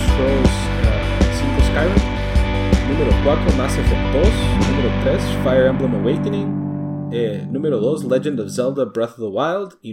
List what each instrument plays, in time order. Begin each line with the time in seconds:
Already playing: clean electric guitar G3 B3 D4
0.06 fingered electric bass G1, clean electric guitar G2 B4, overdriven electric guitar G3 B3 E4 B4 D5, kick, closed hi-hat
0.26 fingered electric bass G1, clean electric guitar B3, open hi-hat
0.45 fingered electric bass G1, overdriven electric guitar B3 E4 B4 D5, clean electric guitar D4, kick, snare, closed hi-hat
0.63 fingered electric bass G1, overdriven electric guitar B3 E4 B4 D5, clean electric guitar B3, open hi-hat
0.83 fingered electric bass G1, clean electric guitar D4, kick, closed hi-hat
0.92 overdriven electric guitar E4 B4 D5
1.02 fingered electric bass G1, clean electric guitar B4, open hi-hat
1.20 fingered electric bass G1, overdriven electric guitar B3 E4 B4 D5, clean electric guitar B3, kick, snare, closed hi-hat
1.39 fingered electric bass G1, clean electric guitar D4, open hi-hat
1.58 fingered electric bass G1, clean electric guitar G2 B4, overdriven electric guitar G3 B3 D4 F#4 D5, kick, closed hi-hat
1.77 fingered electric bass G1, clean electric guitar B3, open hi-hat
1.96 overdriven electric guitar B3 D4 F#4 D5, clean electric guitar D4, kick, snare, closed hi-hat
2.15 fingered electric bass G1, overdriven electric guitar B3 D4 F#4 D5, clean electric guitar B3, open hi-hat
2.35 fingered electric bass G1, clean electric guitar D4, kick, closed hi-hat
2.43 overdriven electric guitar D4 F#4 D5
2.53 fingered electric bass G1, clean electric guitar B4, open hi-hat
2.72 fingered electric bass G1, overdriven electric guitar B3 D4 F#4 D5, clean electric guitar B3, kick, snare, closed hi-hat
2.91 fingered electric bass G1, clean electric guitar D4, open hi-hat
3.10 fingered electric bass G1, clean electric guitar G2 B4, overdriven electric guitar G3 B3 D4 F#4 D5, kick, closed hi-hat
3.29 fingered electric bass G1, clean electric guitar B3
3.48 fingered electric bass G1, overdriven electric guitar B3 D4 F#4 D5, clean electric guitar D4, kick, snare, closed hi-hat
3.66 fingered electric bass G1, overdriven electric guitar B3 D4 F#4 D5, clean electric guitar B3
3.86 fingered electric bass G1, clean electric guitar D4, kick, closed hi-hat
3.95 overdriven electric guitar D4 F#4 D5
4.04 fingered electric bass G1, clean electric guitar B4
4.23 fingered electric bass G1, overdriven electric guitar B3 D4 F#4 D5, clean electric guitar B3, kick, snare
4.34 high tom
4.42 fingered electric bass G1, clean electric guitar D4, mid tom
4.52 clean electric guitar G2, overdriven electric guitar G3, floor tom
4.60 fingered electric bass G1, clean electric guitar D3 F#3, overdriven electric guitar B3, snare, china
4.65 clean electric guitar B3, overdriven electric guitar D4 F#4
4.71 clean electric guitar D4 B4, overdriven electric guitar D5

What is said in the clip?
Scrolls eh, 5 Skyrim. Número 4 Mass Effect 2. Número 3 Fire Emblem Awakening. Eh, número 2 Legend of Zelda Breath of the Wild. Y